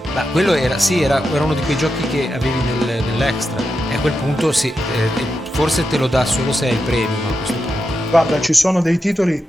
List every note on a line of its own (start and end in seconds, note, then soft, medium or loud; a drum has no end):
0.05 0.42 D2 loud
0.05 0.44 D3 medium
0.05 0.45 A3 medium
0.05 0.46 D4 loud
0.05 0.47 A4 medium
0.05 kick loud
0.05 open hi-hat medium
0.09 0.47 D4 medium
0.09 0.47 D5 medium
0.45 0.63 A1 medium
0.45 0.67 A2 medium
0.45 0.67 E3 medium
0.45 0.65 A3 loud
0.45 snare loud
0.45 open hi-hat medium
0.64 1.19 G1 medium
0.64 1.23 G2 medium
0.64 1.23 D3 medium
0.64 1.24 G3 medium
0.64 1.25 D4 medium
0.64 1.25 G4 medium
0.64 kick loud
0.68 1.25 D5 medium
0.85 open hi-hat medium
1.03 kick medium
1.03 snare soft
1.23 1.60 F2 medium
1.23 1.62 F3 loud
1.23 1.63 C4 loud
1.23 1.62 C4 medium
1.23 1.63 F4 loud
1.23 1.64 F4 medium
1.23 1.64 C5 medium
1.23 snare loud
1.23 open hi-hat medium
1.43 kick medium
1.62 2.00 A1 loud
1.62 2.02 A2 medium
1.62 2.02 E3 loud
1.62 2.02 A3 loud
1.62 4.72 C4 medium
1.62 4.73 E4 medium
1.62 4.73 A4 medium
1.62 kick loud
1.62 crash loud
2.01 2.20 B1 loud
2.01 2.21 B2 loud
2.01 2.22 F#3 medium
2.01 2.22 B3 loud
2.01 snare loud
2.01 open hi-hat medium
2.21 muted picked electric bass stroke soft
2.21 muted distorted electric guitar stroke medium
2.41 2.60 E2 medium
2.41 2.61 E3 loud
2.41 2.61 B3 loud
2.41 2.62 E4 loud
2.41 kick loud
2.41 open hi-hat medium
2.61 2.79 A1 loud
2.61 2.80 A2 medium
2.61 2.81 E3 loud
2.61 2.82 A3 loud
2.61 kick loud
2.61 snare soft
2.81 snare loud
2.81 open hi-hat medium
3.00 3.18 G1 loud
3.00 3.19 G2 medium
3.00 3.19 D3 medium
3.00 3.20 G3 loud
3.00 kick loud
3.19 3.38 A1 loud
3.19 3.37 A2 loud
3.19 3.38 E3 loud
3.19 3.39 A3 loud
3.19 kick loud
3.19 open hi-hat medium
3.38 3.57 A1 medium
3.38 3.55 A2 medium
3.38 3.55 E3 medium
3.58 3.77 B1 medium
3.58 3.78 B2 medium
3.58 3.78 F#3 loud
3.58 3.79 B3 loud
3.58 snare loud
3.58 open hi-hat medium
3.78 3.96 A1 medium
3.78 3.97 A2 medium
3.78 3.97 E3 loud
3.78 3.97 A3 loud
3.78 kick loud
3.97 4.15 D2 medium
3.97 4.16 D3 loud
3.97 4.17 A3 medium
3.97 4.17 D4 loud
3.97 kick loud
3.97 open hi-hat medium
4.15 4.35 A1 medium
4.15 4.33 A2 medium
4.15 4.33 E3 medium
4.21 4.38 G5 medium
4.37 muted distorted electric guitar stroke medium
4.37 muted picked electric bass stroke soft
4.37 snare loud
4.37 open hi-hat medium
4.43 4.77 A5 medium
4.49 snare soft
4.57 muted picked electric bass stroke soft
4.57 muted distorted electric guitar stroke medium
4.77 5.13 A1 loud
4.77 5.14 A2 medium
4.77 5.15 E3 medium
4.77 5.15 A3 loud
4.77 7.86 C4 medium
4.77 7.87 E4 medium
4.77 7.87 A4 medium
4.77 kick loud
4.77 crash loud
5.15 5.34 B1 loud
5.15 5.34 B2 medium
5.15 5.35 F#3 loud
5.15 5.35 B3 loud
5.15 snare loud
5.15 open hi-hat medium
5.36 muted picked electric bass stroke soft
5.36 muted distorted electric guitar stroke medium
5.53 5.73 E2 medium
5.53 5.73 E3 medium
5.53 5.74 B3 medium
5.53 5.74 E4 loud
5.53 kick loud
5.53 open hi-hat medium
5.73 5.92 A1 loud
5.73 5.93 A2 medium
5.73 5.94 E3 loud
5.73 5.94 A3 loud
5.73 kick loud
5.94 snare loud
5.94 open hi-hat medium
6.04 snare soft
6.13 6.30 G1 loud
6.13 6.33 G2 medium
6.13 6.32 D3 loud
6.13 6.33 G3 loud
6.13 kick loud
6.31 6.50 A1 medium
6.31 6.51 A2 medium
6.31 6.52 E3 medium
6.31 6.52 A3 loud
6.31 kick loud
6.31 open hi-hat medium
6.52 6.71 A1 medium
6.52 6.68 A2 medium
6.52 6.68 E3 medium
6.70 6.91 B1 medium
6.70 6.90 B2 medium
6.70 6.91 F#3 loud
6.70 6.91 B3 loud
6.70 snare loud
6.70 open hi-hat medium
6.91 7.28 A2 medium
6.91 7.30 A3 medium
6.91 7.30 E4 loud
6.91 7.31 A4 loud
6.91 7.10 C6 medium
6.91 kick loud
7.11 7.49 A5 medium
7.11 open hi-hat medium
7.29 7.48 A1 loud
7.29 7.49 A2 medium
7.29 7.50 E3 loud
7.29 7.50 A3 loud
7.29 kick loud
7.49 7.68 B1 loud
7.49 7.68 B2 loud
7.49 7.69 F#3 medium
7.49 7.70 B3 loud
7.49 snare loud
7.49 open hi-hat medium
7.53 7.88 E5 medium
7.69 7.87 A1 medium
7.69 7.87 A2 medium
7.69 7.88 E3 loud
7.69 7.89 A3 loud
7.69 kick loud
7.88 8.26 A1 medium
7.88 8.28 A2 medium
7.88 8.28 E3 loud
7.88 8.28 A3 medium
7.88 8.47 C4 medium
7.88 8.47 E4 medium
7.88 8.47 A4 medium
7.88 kick loud
7.88 open hi-hat medium
8.28 8.47 B1 loud
8.28 8.47 B2 medium
8.28 8.47 F#3 medium
8.28 8.47 B3 loud
8.28 snare loud
8.28 open hi-hat medium